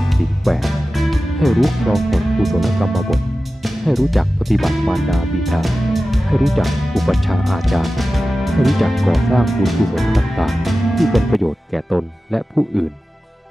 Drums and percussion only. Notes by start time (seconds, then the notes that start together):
0.12 kick, closed hi-hat
0.44 closed hi-hat
0.62 snare, closed hi-hat
0.95 snare, closed hi-hat
1.13 kick, closed hi-hat
1.45 closed hi-hat
1.63 snare, closed hi-hat
1.95 closed hi-hat
2.13 kick, closed hi-hat
2.45 closed hi-hat
2.63 snare, closed hi-hat
2.95 closed hi-hat
3.13 kick, closed hi-hat
3.45 closed hi-hat
3.63 snare, closed hi-hat
3.96 closed hi-hat
4.13 kick, closed hi-hat
4.46 closed hi-hat
4.63 snare, closed hi-hat
4.95 closed hi-hat
5.13 kick, closed hi-hat
5.46 closed hi-hat
5.63 snare, closed hi-hat
5.96 closed hi-hat
6.13 kick, closed hi-hat
6.46 closed hi-hat
6.64 snare, closed hi-hat
6.96 snare, closed hi-hat
7.14 kick, closed hi-hat
7.46 closed hi-hat
7.64 kick, snare
7.83 snare
7.99 snare
8.14 kick, closed hi-hat
8.47 closed hi-hat
8.65 snare, closed hi-hat
8.97 closed hi-hat
9.15 kick, closed hi-hat
9.47 closed hi-hat
9.66 snare, closed hi-hat
9.98 closed hi-hat
10.15 kick, closed hi-hat
10.48 closed hi-hat
10.65 snare, closed hi-hat
10.97 snare, closed hi-hat
11.15 kick, closed hi-hat